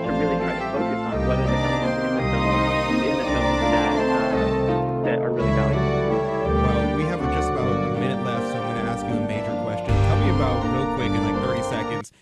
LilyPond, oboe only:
\new Staff \with { instrumentName = "Oboe" } { \time 3/4 \key f \major \tempo 4 = 164 c''4 f''8 e''8 f''4 | \key g \minor ees''4 bes''4 g''4 | c'''2~ c'''16 r8. | bes''2 a''4 |
ees''4 r2 | cis''4 d''4 cis''4 | d''4. d''8 d''4 | d''4 d''2~ |
d''2 r4 | d''2 d''4 | d''2 d''4 | }